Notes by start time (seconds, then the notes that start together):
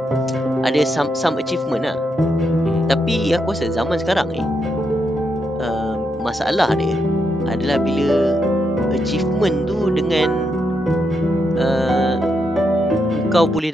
Already playing: C3 C4 G4 C5 E5
0.11 C3 E5
0.34 C5
0.45 C4
0.56 G4
0.78 E5
1.01 C5
1.25 E5
1.48 C5
1.71 E5
1.95 C5
2.18 E2 E5
2.42 B4
2.53 E3
2.65 G4
2.89 E5
3.13 B4
3.38 E5
3.61 B4
3.86 E5
4.11 B4
4.38 D2 G5
4.64 C5
4.77 A3
4.90 A4
5.17 G5
5.42 C5
5.68 G5
5.94 C5
6.19 G5
6.44 C5
6.68 E2 G4
7.04 G3 E4
7.40 B3 E4
7.73 G3 E4 E5
8.08 B3 E4 D5
8.42 G3 E4 C5
8.77 D2 B4
9.12 F#3 F#4
9.47 B3 F#4
9.81 F#3 F#4
10.17 B3 F#4 F#5 B5
10.23 F#6
10.52 F#3 F#4
10.86 E2 B4
11.22 G3 E4
11.55 B3 E4
11.89 G3 E4 F#5
12.21 B3 E4 E5
12.56 G3 E4 D5
12.90 A2 C5
13.24 G3 E4